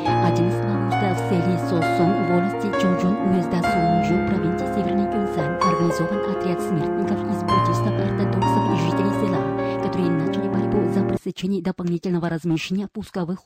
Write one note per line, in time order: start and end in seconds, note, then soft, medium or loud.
0.05 3.62 A#1 medium
0.05 3.62 A#2 medium
0.05 0.95 G#5 loud
0.30 0.65 F3 soft
0.53 0.87 A#3 soft
0.73 1.08 C#4 medium
0.92 1.30 F4 soft
0.92 1.81 F#5 medium
1.17 1.52 A#4 medium
1.39 1.74 F4 medium
1.62 1.97 C#4 medium
1.82 2.19 F4 medium
1.82 2.72 F5 loud
2.07 2.42 C#4 medium
2.29 2.65 F4 medium
2.53 2.88 A#4 medium
2.73 3.11 C#4 medium
2.73 3.65 C#5 loud
2.97 3.33 A#3 medium
3.20 3.56 F3 medium
3.42 3.65 A#3 soft
3.64 7.45 C#2 medium
3.64 5.62 F5 loud
3.89 4.26 G#2 medium
4.11 4.49 F3 medium
4.36 4.75 G#3 medium
4.60 5.01 C4 medium
4.85 5.27 F4 medium
5.12 5.54 G#4 medium
5.39 5.79 C5 medium
5.61 6.02 G#4 medium
5.61 7.48 C#6 loud
5.90 6.27 C5 medium
6.12 6.49 G#4 medium
6.35 6.72 F4 medium
6.59 6.95 G#3 medium
6.81 7.17 F3 medium
7.04 7.40 G#2 medium
7.29 7.50 F3 medium
7.48 11.17 A#1 medium
7.48 8.43 C6 loud
7.73 8.11 A#2 medium
7.99 8.35 G3 medium
8.23 8.59 A#2 medium
8.42 8.81 C#4 medium
8.42 11.17 A#5 loud
8.68 9.04 G4 medium
8.92 9.27 C#4 medium
9.14 9.50 C#5 medium
9.35 9.72 G4 medium
9.59 9.95 C#5 medium
9.80 10.18 G4 medium
10.03 10.42 C#4 medium
10.26 10.65 G3 medium
10.52 10.90 A#2 medium
10.74 11.13 G3 medium
10.99 11.17 A#2 medium